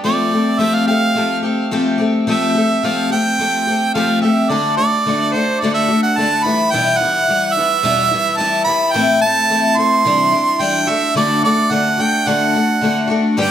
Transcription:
0.04 twelve-string acoustic guitar F3 A3 C4 G4, harmonica D5
0.32 twelve-string acoustic guitar A3 C4 G4
0.59 twelve-string acoustic guitar F3 A3 C4 G4, harmonica E5
0.74 harmonica F5
0.87 twelve-string acoustic guitar A3 C4 G4, harmonica F5
1.15 twelve-string acoustic guitar F3 A3 C4 G4
1.43 twelve-string acoustic guitar A3 C4 G4
1.71 twelve-string acoustic guitar F3 A3 C4 G4
1.98 twelve-string acoustic guitar A3 C4 G4
2.27 twelve-string acoustic guitar F3 A3 C4 G4, harmonica E5
2.55 twelve-string acoustic guitar A3 C4 G4
2.83 twelve-string acoustic guitar F3 A3 C4 G4, harmonica F5
3.10 twelve-string acoustic guitar A3 C4 G4, harmonica G5
3.39 twelve-string acoustic guitar F3 A3 C4 G4
3.67 twelve-string acoustic guitar A3 C4 G4
3.94 twelve-string acoustic guitar F3 A3 C4 G4, harmonica F5
4.21 twelve-string acoustic guitar A3 C4 G4, harmonica E5
4.49 twelve-string acoustic guitar D3 A3 D4 F#4, harmonica D5
4.77 twelve-string acoustic guitar A3 D4 F#4, harmonica D5
5.06 twelve-string acoustic guitar D3 A3 D4 F#4
5.33 twelve-string acoustic guitar A3 D4 F#4, harmonica C5
5.61 twelve-string acoustic guitar D3 A3 D4 F#4, harmonica D5
5.74 harmonica E5
5.88 twelve-string acoustic guitar A3 D4 F#4
6.03 harmonica F#5
6.17 twelve-string acoustic guitar D3 A3 D4 F#4, harmonica A5
6.43 twelve-string acoustic guitar B3 E4, harmonica B5
6.47 twelve-string acoustic guitar E3 G3
6.71 twelve-string acoustic guitar E2 B2 E3 G3 B3 E4, harmonica G5
6.97 twelve-string acoustic guitar E4, harmonica F#5
7.02 twelve-string acoustic guitar E3 G3 B3
7.28 twelve-string acoustic guitar E3 G3 B3 E4
7.53 harmonica E5
7.57 twelve-string acoustic guitar E3 G3 B3 E4
7.83 twelve-string acoustic guitar E2 B2 E3 G3 B3 E4
8.11 twelve-string acoustic guitar E3 G3 B3 E4
8.37 twelve-string acoustic guitar E3 G3 B3, harmonica A5
8.41 twelve-string acoustic guitar E4
8.64 twelve-string acoustic guitar B3 E4, harmonica B5
8.68 twelve-string acoustic guitar E3 G3
8.92 twelve-string acoustic guitar A2 E3 A3 C4, harmonica G5
8.96 twelve-string acoustic guitar E4
9.21 twelve-string acoustic guitar A3 C4 E4, harmonica A5
9.49 twelve-string acoustic guitar E3 A3 C4 E4
9.76 twelve-string acoustic guitar A3 C4 E4, harmonica C6
10.05 twelve-string acoustic guitar C3 E3 G3 D4 E4
10.32 twelve-string acoustic guitar G3 D4 E4
10.59 twelve-string acoustic guitar E3 G3 D4 E4, harmonica G5
10.87 twelve-string acoustic guitar A3 D4 F#4, harmonica E5
11.15 twelve-string acoustic guitar D3 A3 D4 F#4, harmonica D5
11.43 twelve-string acoustic guitar A3 D4 F#4, harmonica D5
11.70 twelve-string acoustic guitar D3 A3 D4 F#4, harmonica F#5
11.98 twelve-string acoustic guitar A3 D4 F#4, harmonica G5
12.26 twelve-string acoustic guitar D3 A3 D4 F#4, harmonica F#5
12.55 twelve-string acoustic guitar A3 D4 F#4
12.81 twelve-string acoustic guitar D3 A3 D4 F#4
13.08 twelve-string acoustic guitar A3 D4 F#4
13.37 twelve-string acoustic guitar G2 D3 G3 B3 D4 G4, harmonica G5

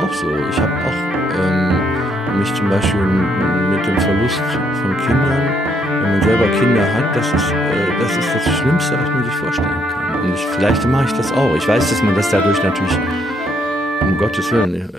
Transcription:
Already playing: hurdy-gurdy D3, bagpipes D5
0.01 frame drum
0.20 frame drum
0.34 bagpipes C4 E5
0.39 viola da gamba C3, frame drum
0.57 viola da gamba D3, hurdy-gurdy D3, bagpipes D4, frame drum
0.77 viola da gamba F3, bagpipes F4, frame drum
0.95 frame drum
1.11 bagpipes C4 G4, frame drum
1.16 viola da gamba C3
1.30 viola da gamba D3, bagpipes D4 E4
1.70 viola da gamba C3, bagpipes C4, frame drum
1.89 frame drum
1.95 viola da gamba B2, bagpipes D4
2.00 bagpipes B3
2.08 viola da gamba A2, bagpipes A3, frame drum
2.27 viola da gamba B2, bagpipes B3, frame drum
2.65 viola da gamba A2, bagpipes A3
2.83 frame drum
3.00 viola da gamba B2, bagpipes B3 D4, frame drum
3.18 bagpipes C4 D4, frame drum
3.41 viola da gamba D3, bagpipes D4, frame drum
3.77 viola da gamba F3, bagpipes F4 G4
3.94 bagpipes E4 G4, frame drum
3.98 viola da gamba E3
4.17 viola da gamba E3
4.32 viola da gamba D3, bagpipes G4, frame drum
4.37 bagpipes D4
4.49 viola da gamba B2, bagpipes B3 E4
4.54 frame drum
4.73 frame drum
4.91 viola da gamba C3, bagpipes C4
5.07 hurdy-gurdy D3, viola da gamba D3, bagpipes E4, frame drum
5.11 bagpipes D4
5.22 viola da gamba F3
5.28 viola da gamba E3, bagpipes E4, frame drum
5.48 bagpipes F4, frame drum
5.66 viola da gamba E3, bagpipes E4, frame drum
5.83 viola da gamba D3, bagpipes D4 G4
6.03 viola da gamba E3, bagpipes E4
6.22 viola da gamba F3, bagpipes F4, frame drum
6.41 viola da gamba G3, bagpipes G4, frame drum
6.56 bagpipes F4 A4, frame drum
6.75 bagpipes G4, frame drum
6.79 viola da gamba E3, bagpipes E4
6.97 viola da gamba D3, bagpipes D4
7.04 viola da gamba E3
7.10 viola da gamba D3, bagpipes E4
7.17 bagpipes C4
7.28 viola da gamba E3
7.34 viola da gamba D3, bagpipes D4, frame drum
7.50 bagpipes E4 G4, frame drum
7.71 viola da gamba F3, bagpipes F4, frame drum
7.90 viola da gamba G3, bagpipes G4, frame drum
8.09 viola da gamba F3, bagpipes F4
8.23 bagpipes G4
8.27 viola da gamba E3, bagpipes E4
8.46 viola da gamba D3, bagpipes D4, frame drum
8.52 viola da gamba E3
8.60 viola da gamba D3
9.02 frame drum
9.40 frame drum
9.58 hurdy-gurdy D3, frame drum
9.96 frame drum
10.09 bagpipes E5
10.13 viola da gamba D4, bagpipes D5, frame drum
10.48 bagpipes E5, frame drum
10.52 bagpipes B4
10.65 bagpipes D5, frame drum
10.70 viola da gamba A3, bagpipes A4
11.05 viola da gamba A3, bagpipes A4 B4, frame drum
11.24 viola da gamba C4, bagpipes C5, frame drum
11.43 frame drum
11.60 viola da gamba D4, bagpipes D5 E5, frame drum
11.78 viola da gamba C4, bagpipes C5 E5, frame drum
12.07 viola da gamba D4, bagpipes D5
12.16 viola da gamba F4, bagpipes F5, frame drum
12.33 viola da gamba E4, bagpipes E5 G5, frame drum
12.53 viola da gamba D4, bagpipes D5, frame drum
12.59 viola da gamba E4
12.65 viola da gamba D4, bagpipes E5
12.72 viola da gamba C4, bagpipes C5, frame drum
12.87 viola da gamba B3, bagpipes D5, frame drum
12.92 bagpipes B4
13.07 viola da gamba B3, bagpipes B4 D5, frame drum
13.26 viola da gamba C4, bagpipes C5, frame drum
13.38 viola da gamba E4
13.45 viola da gamba D4, bagpipes D5, frame drum
13.99 hurdy-gurdy D3, frame drum
14.38 frame drum
14.52 viola da gamba D4, bagpipes E5
14.56 bagpipes D5, frame drum

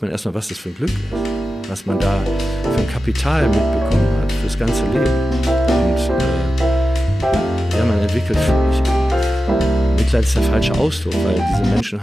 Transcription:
0.49 ride
0.87 upright bass G1, hi-hat pedal, ride
1.12 grand piano A#3 D4 E4 G4
1.25 ride
1.64 ride
1.88 grand piano B3 D4 E4 G4
2.00 upright bass G1, hi-hat pedal, ride
2.26 grand piano B3 D4 E4 A#4, ride
2.39 hi-hat pedal, ride
2.64 grand piano C3 A#3 D4 E4 A4, ride
2.76 upright bass C2, ride
3.15 hi-hat pedal, ride
3.40 grand piano A#3 D4 E4 G4
3.52 grand piano D#5 E5, ride
3.81 grand piano C#5
3.91 upright bass G1, grand piano A#3 D4 E4 G4 C5, ride
4.29 hi-hat pedal, ride
4.67 grand piano A#3 D4 E4 G4, ride
4.92 grand piano C4 E4 G4 C5, muted upright bass stroke
5.04 upright bass C2, ride
5.31 snare
5.43 grand piano E4 A#4 E5, hi-hat pedal, ride
5.47 grand piano C5
5.67 grand piano A#3 D4 E4 G4 D5, snare, ride
5.71 grand piano D4
6.09 grand piano C4 E4 G4 C5
6.18 upright bass C2, ride
6.58 grand piano E4 A#4 C5 E5, ride
6.95 hi-hat pedal, ride
7.07 upright bass G2
7.19 upright bass E2, grand piano G4 C5 E5 G5, ride
7.32 upright bass F2, grand piano A3 C4 D#4 G4 C5 F5, ride
7.36 grand piano F4 A4
7.58 ride
7.71 grand piano D#4 A4 C5 D#5, hi-hat pedal, ride
8.09 ride
8.33 upright bass D#2, grand piano D#4 A4 C5 D#5, kick, ride
8.47 upright bass C2, grand piano A3 C4 D#4 G4
8.85 grand piano G4 G5, hi-hat pedal, ride
9.10 grand piano F4 A4 C5 F5, ride
9.22 hi-hat pedal, ride
9.47 grand piano G3 A#3 D4 E4 A#4 C5 E5
9.59 upright bass C2, ride
9.98 hi-hat pedal, ride
10.23 ride
10.35 grand piano G3 A#3 D4 E4, ride
10.61 upright bass B2
10.74 upright bass E2, ride
11.11 grand piano G3 A#3 D4 E4, hi-hat pedal, ride
11.37 grand piano G5, ride
11.50 upright bass A1, grand piano F5
11.63 snare
11.75 snare

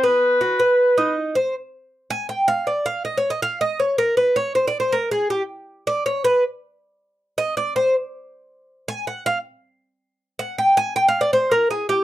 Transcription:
0.03 cuban tres B3, trumpet B4
0.41 cuban tres F#4
0.59 cuban tres B4
0.98 cuban tres D#4
1.35 cuban tres C5
2.10 cuban tres G#5
2.29 cuban tres G5
2.48 cuban tres F5
2.67 cuban tres D5
2.86 cuban tres F5
3.05 cuban tres D#5
3.17 cuban tres C#5
3.30 cuban tres D#5
3.42 cuban tres F5
3.61 cuban tres D#5
3.80 cuban tres C#5
3.98 cuban tres A#4
4.17 cuban tres B4
4.36 cuban tres C#5
4.55 cuban tres C5
4.68 cuban tres D5
4.80 cuban tres C5
4.92 cuban tres A#4
5.11 cuban tres G#4
5.30 cuban tres G4
5.87 cuban tres D5
6.06 cuban tres C#5
6.24 cuban tres B4
7.38 cuban tres D#5
7.57 cuban tres D5
7.76 cuban tres C5
8.88 cuban tres G#5
9.07 cuban tres F#5
9.26 cuban tres F5
10.39 cuban tres F#5
10.58 cuban tres G5
10.77 cuban tres G#5
10.96 cuban tres G5
11.08 cuban tres F5
11.21 cuban tres D5
11.33 cuban tres C5
11.52 cuban tres A#4
11.71 cuban tres G#4
11.89 cuban tres G4

